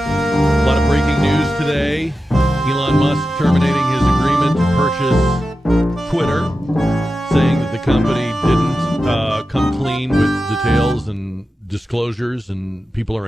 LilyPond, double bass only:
\new Staff \with { instrumentName = "Double bass" } { \clef bass \time 4/4 \key g \minor \tempo 4 = 107 g,,8 d,4. g,,8 r8 d,8 r8 | \key f \dorian c,8 r8 g,,8 r8 f,8 r8 c,8 ees,8 | f,8 r8 c,8 r8 bes,,8 r8 f,,8 g,,8 | a,,8 r8 e,,8 r8 a,,8 r8 a,,8 f,,8 |
g,,8 r8 d,8 r8 g,,8 r8 d,8 r8 | }